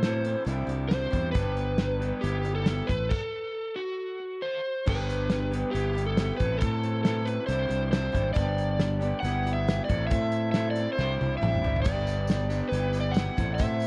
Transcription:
Already playing: A2 E3 A3 C4 E4 A4 C5
0.02 A2 E3 C4 E4 A4, snare, closed hi-hat
0.25 A3 C4 E4 A4, closed hi-hat
0.45 C2 C3 G3 C4 D4 E4 G4, closed hi-hat
0.67 C2 D4 E4 G4, closed hi-hat
0.89 G3 D4 E4 G4 C5, snare, closed hi-hat
1.10 E2 C3 G3 C4 D4 E4 G4, kick, closed hi-hat
1.32 G1 G2 D3 G3 B3 D4 G4 B4, kick, closed hi-hat
1.57 closed hi-hat
1.78 snare, closed hi-hat
2.02 G2 D3 G3 B3 D4 G4, closed hi-hat
2.21 G1 G3 B3 E4 G4, closed hi-hat
2.43 G3 B3 E4 G4, closed hi-hat
2.55 A4
2.66 G3 B3 E4 G4, snare, closed hi-hat
2.87 A1 A3 C4 E4 A4 B4, kick, closed hi-hat
3.09 A4, kick, crash
3.76 F#4
4.42 C5
4.86 G1 G2 D3 G3 B3 D4 G4 B4, kick, crash
5.10 closed hi-hat
5.30 snare, closed hi-hat
5.52 G2 D3 G3 B3 D4 G4, closed hi-hat
5.71 G1 G3 B3 E4 G4
5.75 G4, closed hi-hat
5.93 G3 B3 E4 G4
5.98 closed hi-hat
6.07 A4
6.17 G3 B3 E4 G4, snare, closed hi-hat
6.37 A1 A2 E3 A4 B4, kick, closed hi-hat
6.42 A3 C4 E4
6.58 A2 E3 A3 C4 E4 A4, closed hi-hat
6.62 A2 A4, kick
6.84 closed hi-hat
7.03 A2 E3 C4 E4 A4, snare, closed hi-hat
7.26 A3 C4 E4 A4 B4, closed hi-hat
7.46 C2 C3 G3 C4 D4 E4 G4 C5, closed hi-hat
7.69 C2 D4 E4 G4, closed hi-hat
7.92 G3 D4 E4 G4 C5, snare, closed hi-hat
8.12 G#1 C3 G3 C4 D4 E4 G4, kick, closed hi-hat
8.33 G1 G2 D3 G3 B3 D4 G4 D5, kick, closed hi-hat
8.58 closed hi-hat
8.80 snare, closed hi-hat
9.01 G2 D3 G3 B3 D4 G4, closed hi-hat
9.20 G1 G3 B3 E4 F#5
9.24 G4, closed hi-hat
9.46 G3 B3 E4 G4, closed hi-hat
9.53 E5
9.68 G3 B3 E4 G4, snare, closed hi-hat
9.84 A2 E3 D5
9.89 A1 A3 C4 E4 A4, kick, closed hi-hat
10.07 A2 E3 A3 C4 E5, closed hi-hat
10.11 E4 A4, kick
10.32 closed hi-hat
10.52 A2 E3 E5, snare, closed hi-hat
10.56 C4 E4 A4
10.70 D5
10.76 A3 C4 E4 A4, closed hi-hat
10.93 C5
10.97 C2 C3 G3 C4 D4 E4 G4, snare
11.21 C2 D4 E4 G4, high tom
11.37 G3 E5
11.41 A1 D4 E4 G4, mid tom
11.55 mid tom
11.63 G1 C3 G3 C4 D4 E4 G4, floor tom
11.76 floor tom
11.82 G2 D5, kick, closed hi-hat, tambourine, crash
11.86 G1 D3 G3 B3 D4 G4
12.07 closed hi-hat, tambourine
12.27 snare, closed hi-hat, tambourine
12.50 G2 D3 G3 B3 D4 G4, closed hi-hat, tambourine
12.69 G1 G3 B3 B4
12.73 E4 G4, closed hi-hat
12.93 G3 B3 E4 G4, closed hi-hat, tambourine
13.00 D5
13.11 F#5, tambourine
13.16 G3 B3 E4 G4, snare, closed hi-hat
13.36 A1 A2 E3 A3 C4 E4 A4, kick, closed hi-hat, tambourine
13.55 A2 E3 E5, tambourine
13.59 A2 A3 C4 E4 A4, kick, closed hi-hat
13.80 closed hi-hat, tambourine

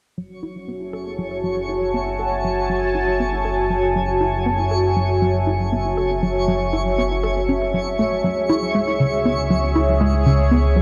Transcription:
0.17 F#1 F#3 F#4 C#5
0.26 C#5
0.43 E4
0.51 E5
0.68 B3
0.73 G#5
0.79 A5
0.93 A4
1.19 F#3
1.44 F#3
1.69 E4
1.94 B3
2.19 A4
2.44 F#3
2.70 F#3
2.95 E4
3.20 B3
3.45 A4
3.70 F#3
3.96 F#3
4.21 E4
4.46 B3
4.71 A4
4.96 F#3
5.22 F#3
5.47 E4
5.72 B3
5.97 A4
6.23 F#3
6.48 F#3
6.73 E4
6.98 B3
7.23 A4
7.49 C#4
7.74 F#3
7.99 A3
8.24 C#2 F#3 G#4
8.49 E4
8.75 G#3
9.00 C#3
9.25 B3
9.50 F#3
9.76 E4
10.01 G#3
10.26 C#3
10.51 B3
10.76 F#3

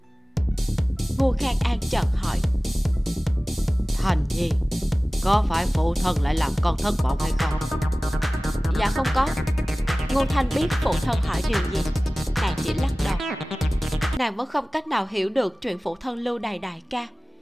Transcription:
0.37 kick
0.47 D#1
0.58 D#1, open hi-hat
0.68 D#1
0.78 kick
0.89 D#1
0.99 D#1, open hi-hat
1.09 D#1
1.20 kick
1.30 D#1
1.40 A#1, open hi-hat
1.51 D#1
1.61 kick
1.71 D#1
1.82 D#1, open hi-hat
1.92 D#1
2.02 kick
2.13 D#1
2.23 D#1, open hi-hat
2.33 D#1
2.44 kick
2.54 D#1
2.65 D#1, open hi-hat
2.75 D#1
2.85 kick
2.96 D#1
3.06 A#1, open hi-hat
3.16 D#1
3.27 kick
3.37 D#1
3.47 D#1, open hi-hat
3.58 D#1
3.68 kick
3.78 D#1
3.89 D#1, open hi-hat
3.99 D#1
4.09 kick
4.20 D#1
4.30 D#1, open hi-hat
4.40 D#1
4.51 kick
4.61 D#1
4.71 A#1, open hi-hat
4.82 D#1
4.92 kick
5.02 D#1
5.13 D#1, open hi-hat
5.23 D#1
5.34 kick
5.44 D#1
5.54 D#1, open hi-hat
5.65 D#1
5.75 kick
5.85 D#1
5.96 D#1, open hi-hat
6.06 D#1
6.16 kick
6.27 D#1
6.37 A#1, open hi-hat
6.47 D#1
6.58 kick
6.68 D#1
6.78 D#1, open hi-hat
6.89 E1
6.99 D#4, kick, closed hi-hat
7.09 D#1 D#4, closed hi-hat
7.20 D#1 D#3, open hi-hat
7.30 D#1, closed hi-hat
7.40 E3, kick, clap, closed hi-hat
7.51 D#1 D#3, closed hi-hat
7.61 D#1 D#3, open hi-hat
7.71 D#1 D#4, closed hi-hat
7.82 D#3, kick, closed hi-hat
7.92 D#1, closed hi-hat
8.02 A#1 D#3, open hi-hat
8.13 D#1 D#3, closed hi-hat
8.23 D#4, kick, clap, closed hi-hat
8.33 D#1 D#4, closed hi-hat
8.44 D#1 D#3, open hi-hat
8.54 D#1, closed hi-hat
8.65 E3, kick, closed hi-hat
8.75 D#1 D#3, closed hi-hat
8.85 D#1 D#3, open hi-hat
8.96 D#1 D#4, closed hi-hat
9.06 D#3, kick, clap, closed hi-hat
9.16 D#1, closed hi-hat
9.27 D#1 D#3, open hi-hat
9.37 D#1 D#3, closed hi-hat
9.47 D#4, kick, closed hi-hat
9.58 D#1 D#4, closed hi-hat
9.68 A#1 D#3, open hi-hat
9.78 D#1, closed hi-hat
9.89 E3, kick, clap, closed hi-hat
9.99 D#1 D#3, closed hi-hat
10.09 D#1 D#3, open hi-hat
10.20 D#1 D#4, closed hi-hat
10.30 D#3, kick, closed hi-hat
10.40 D#1, closed hi-hat
10.51 D#1 D#3, open hi-hat
10.61 D#1 D#3, closed hi-hat
10.71 D#4, kick, clap, closed hi-hat
10.82 D#1 D#4, closed hi-hat
10.92 D#1 D#3, open hi-hat
11.02 D#1, closed hi-hat
11.13 E3, kick, closed hi-hat
11.23 D#1 D#3, closed hi-hat
11.34 A#1 D#3, open hi-hat
11.44 D#1 D#4, closed hi-hat
11.54 D#3, kick, clap, closed hi-hat
11.65 D#1, closed hi-hat
11.75 D#1 D#3, open hi-hat
11.85 D#1 D#3, closed hi-hat
11.96 D#4, kick, closed hi-hat
12.06 D#1 D#4, closed hi-hat
12.16 D#1 D#3, open hi-hat
12.27 D#1, closed hi-hat
12.37 E3, kick, clap, closed hi-hat
12.47 D#1 D#3, closed hi-hat
12.58 D#1 D#3, open hi-hat
12.68 D#1 D#4, closed hi-hat
12.78 D#3, kick, closed hi-hat
12.89 D#1, closed hi-hat
12.99 A#1 D3, open hi-hat
13.09 D#1 D#3, closed hi-hat
13.20 E4
13.30 D#3
13.40 D#3
13.51 G3
13.61 D#3, kick, closed hi-hat
13.71 D#1, closed hi-hat
13.82 D#1 D#3, open hi-hat
13.92 D#1 D#3, closed hi-hat
14.02 D#4, kick, clap, closed hi-hat
14.13 D#1 D#4, closed hi-hat

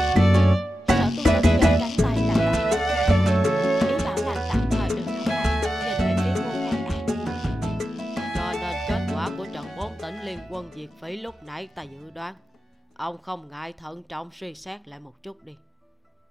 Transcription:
Already playing: D2 F#4 D5 F#5
0.15 F#2 D3 A3 D4 F#4 A4 D5, high bongo, low bongo, high conga, short guiro, claves, maracas
0.34 A3 C#4 D4 F#4, high bongo, short guiro, maracas
0.88 F#1 F#3 A3 C#4 E4 F#4 C#5 F#5, low bongo, high conga, long guiro, claves, maracas
1.25 E2 E3 G#3 B3 D4 E4 G#4 B4 E5, low bongo, high conga, long guiro, claves, maracas
1.43 E2 E3 G#3 B3 D4 E4 G#4 B4 E5, low bongo, high conga, long guiro, claves, maracas
1.61 E2 E3 G#3 B3 D4 E4 G#4 B4 E5, low bongo, high conga, long guiro, claves, maracas
1.97 A1 E3 A3 B3 E4, cowbell, high conga, maracas
2.16 A3 B3 E4, high conga, maracas
2.35 E3 A3 B3 E4 B4 E5, cowbell, high conga, short guiro, maracas
2.53 D2 A3, cowbell, short guiro, maracas
2.71 D5 F#5, muted nylon-string guitar stroke, cowbell, high conga, long guiro, maracas
2.89 D4, high conga, maracas
3.07 F#2 D3 A3 D4 F#4 A4 D5, cowbell, high conga, short guiro, maracas
3.25 A3 D4 F#4 A4 C#5, cowbell, short guiro, maracas
3.44 C#3 E3 A3 C#4 F#4, cowbell, high conga, long guiro, maracas
3.62 E3 A3 C#4 F#4, high conga, maracas
3.80 E3 A3 C#4 F#4, cowbell, high conga, short guiro, maracas
3.99 E2, cowbell, high conga, short guiro, maracas
4.17 G#3, muted nylon-string guitar stroke, cowbell, high conga, long guiro, maracas
4.35 B3, cowbell, high conga, maracas
4.53 A1 D3 G#3 B3 E4, cowbell, high conga, short guiro, maracas
4.70 D3 G#3 B3 E4 A4, cowbell, high conga, short guiro, maracas
4.89 E3 A3 B3 E4, cowbell, high conga, long guiro, maracas
5.06 A3 B3 E4, high conga, maracas
5.25 E3 A3 B3 E4 E5 G#5, cowbell, high conga, short guiro, maracas
5.44 D2 A3, cowbell, short guiro, maracas
5.62 D5 F#5, muted nylon-string guitar stroke, cowbell, high conga, long guiro, maracas
5.81 D4, high conga, maracas
5.98 F#2 D3 A3 D4 F#4 A4 E5, cowbell, high conga, short guiro, maracas
6.17 A3 D4 F#4 C#5 F#5, cowbell, high conga, short guiro, maracas
6.35 C#3 E3 A3 C#4 F#4, cowbell, high conga, long guiro, maracas
6.53 E3 A3 C#4 F#4, high conga, maracas
6.71 E3 A3 C#4 F#4, cowbell, high conga, short guiro, maracas
6.89 E2, cowbell, short guiro, maracas
7.08 G#3, muted nylon-string guitar stroke, cowbell, high conga, long guiro, maracas
7.26 B3, cowbell, low conga, maracas
7.44 A1 D3 G#3 B3 E4, cowbell, low conga, short guiro, maracas
7.62 D3 G#3 B3 E4 A4, cowbell, low conga, short guiro, maracas
7.80 E3 A3 B3 E4, cowbell, high conga, long guiro, claves, maracas
7.98 A3 B3 E4, high conga, maracas
8.16 E3 A3 B3 E4 E5 G#5, cowbell, high conga, short guiro, claves, maracas
8.35 D2 A3, cowbell, short guiro, maracas
8.53 F#5 A5, cowbell, high conga, long guiro, maracas
8.72 D4, high conga, maracas
8.89 F#2 D3 A3 D4 F#4 D5 F#5, cowbell, high conga, short guiro, claves, maracas
9.07 A3 D4 F#4 C#5 E5, cowbell, high conga, short guiro, maracas
9.26 C#3 E3 A3 C#4 F#4, cowbell, high conga, long guiro, maracas
9.44 E3 A3 C#4 F#4, high conga, claves, maracas
9.63 E3 A3 C#4 F#4 C#5 F#5, cowbell, high conga, short guiro, maracas
9.80 E2, cowbell, high conga, short guiro, maracas
9.99 G#3 E5 G#5, muted nylon-string guitar stroke, cowbell, high conga, long guiro, maracas
10.17 B3, cowbell, high conga, claves, maracas
10.35 A1 D3 G#3 B3 E4 B4 E5, cowbell, high conga, short guiro, maracas
10.53 D3 G#3 B3 E4 A4 B4 D5, cowbell, high conga, short guiro, maracas
10.72 E3 A3 B3 E4, cowbell, high conga, long guiro, claves, maracas
10.90 A3 B3 E4, high conga, maracas
11.08 E3 B3 E4 B4 E5, cowbell, high conga, short guiro, claves, maracas
11.26 D2 A3, cowbell, short guiro, maracas
11.45 D5 F#5, muted nylon-string guitar stroke, cowbell, high conga, long guiro, maracas
11.63 D4, high conga, maracas
11.81 F#2 D3 A3 D4 F#4 F#5 A5, cowbell, high conga, short guiro, claves, maracas
12.00 A3 D4 F#4 C#5 E5, cowbell, high conga, short guiro, maracas
12.17 C#3 E3 A3 C#4 F#4, cowbell, high conga, long guiro, maracas
12.36 E3 A3 C#4 F#4, high conga, claves, maracas
12.54 E3 A3 C#4 F#4 C#5 F#5, cowbell, high bongo, high conga, short guiro, maracas
12.72 E2, cowbell, high conga, short guiro, maracas
12.91 G#3 E5 G#5, muted nylon-string guitar stroke, cowbell, low bongo, high conga, long guiro, maracas
13.09 B3, cowbell, low bongo, high conga, claves, maracas
13.27 E2 D3 G#3 B3 E4, cowbell, low bongo, high conga, short guiro, maracas
13.46 D3 G#3 B3 D4 E4, cowbell, low bongo, high conga, short guiro, maracas

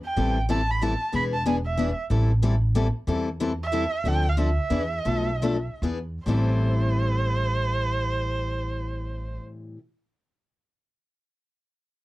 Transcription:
0.06 G5
0.16 A1 E3 G3 C4 E4 A4
0.49 E3 G3 C4 E4 A4 A5
0.70 B5
0.82 E3 G3 C4 E4 A4 A5
1.13 E1 E3 B3 D4 G#4 B5
1.34 A5
1.46 E3 B3 D4 G#4 G#5
1.67 E5
1.77 E3 B3 D4 G#4
2.10 A1 E3 G3 C4 E4 A4
2.42 E3 G3 C4 E4 A4
2.75 E3 G3 C4 E4 A4
3.07 E2 E3 G3 C4 E4 A4
3.40 E3 G3 C4 E4 A4
3.63 E5
3.72 E3 G3 C4 E4 A4
4.04 D2 D3 F3 C4 D4 A4
4.08 G5
4.29 F5
4.37 D3 F3 C4 D4 A4
4.41 E5
4.70 E2 E3 B3 D4 G#4
5.05 B1 B2 F3 A3 D4 A4
5.42 B2 F3 A3 D4 A4
5.82 E2 E3 B3 D4 G#4
6.26 A1 A2 E3 G3 C4 E4 A4 C5

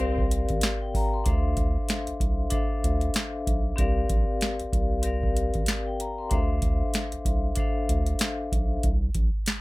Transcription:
Already playing: C2 C4 C5 F5
0.00 G4 A#4 D5 F5
0.18 kick
0.31 closed hi-hat
0.49 A1, kick, closed hi-hat
0.61 snare, closed hi-hat
0.81 G5
0.95 G5 A#5, kick, open hi-hat
1.14 C6
1.24 D2 D4 A4 C5 E5, kick, closed hi-hat
1.29 F5
1.57 kick, closed hi-hat
1.89 snare, closed hi-hat
2.07 C2, closed hi-hat
2.20 C2, kick, closed hi-hat
2.50 D4 A4 C5 E5, kick, closed hi-hat
2.55 F5
2.84 D2, kick, closed hi-hat
3.01 closed hi-hat
3.14 snare, closed hi-hat
3.47 B1, kick, closed hi-hat
3.76 C2 C4 G4 A#4 D5, kick, closed hi-hat
3.80 F5
4.09 A#1, kick, closed hi-hat
4.41 snare, closed hi-hat
4.60 C2, closed hi-hat
4.73 C2, kick, closed hi-hat
5.02 C4 G4 A#4 D5, closed hi-hat
5.07 F5
5.23 kick
5.37 closed hi-hat
5.54 A1, kick, closed hi-hat
5.66 snare, closed hi-hat
5.86 G5
6.00 G5 A#5, closed hi-hat
6.18 C6
6.30 D2 D4 A4 C5 E5, kick, closed hi-hat
6.34 F5
6.62 kick, closed hi-hat
6.94 snare, closed hi-hat
7.12 C2, closed hi-hat
7.25 C2, kick, closed hi-hat
7.55 D4 A4 C5 E5, kick, closed hi-hat
7.60 F5
7.89 D2, kick, closed hi-hat
8.06 closed hi-hat
8.19 snare, closed hi-hat
8.52 B1, kick, closed hi-hat
8.83 C2, kick, closed hi-hat
9.15 A#1, kick, closed hi-hat
9.46 snare, closed hi-hat

